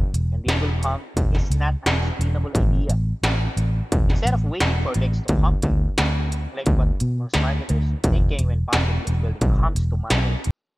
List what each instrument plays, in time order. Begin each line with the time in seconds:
0.14 fingered electric bass E1, closed hi-hat
0.46 fingered electric bass E1, snare, closed hi-hat
0.83 closed hi-hat
1.16 fingered electric bass E1, kick, closed hi-hat
1.35 snare
1.50 fingered electric bass C#2, closed hi-hat
1.86 fingered electric bass E1, snare, closed hi-hat
2.19 fingered electric bass E1, closed hi-hat
2.55 fingered electric bass A1, kick, closed hi-hat
2.89 fingered electric bass A1, closed hi-hat
3.23 fingered electric bass A1, snare, closed hi-hat
3.57 fingered electric bass A1, closed hi-hat
3.92 fingered electric bass E1, kick, closed hi-hat
4.10 snare
4.25 fingered electric bass A1, closed hi-hat
4.60 fingered electric bass E1, snare, closed hi-hat
4.94 fingered electric bass A1, closed hi-hat
5.28 fingered electric bass D2, kick, closed hi-hat
5.62 fingered electric bass D2, kick, closed hi-hat
5.98 fingered electric bass D2, snare, closed hi-hat
6.32 closed hi-hat
6.66 fingered electric bass D2, kick, closed hi-hat
7.00 fingered electric bass B2, closed hi-hat
7.34 fingered electric bass D2, snare, closed hi-hat
7.69 fingered electric bass D2, closed hi-hat
8.04 fingered electric bass E1, kick, closed hi-hat
8.39 fingered electric bass E1, closed hi-hat
8.73 fingered electric bass E1, snare, closed hi-hat
9.07 fingered electric bass E1, closed hi-hat
9.41 fingered electric bass B1, kick, closed hi-hat
9.75 fingered electric bass E1, closed hi-hat
10.10 fingered electric bass B1, snare, closed hi-hat
10.44 fingered electric bass E1, closed hi-hat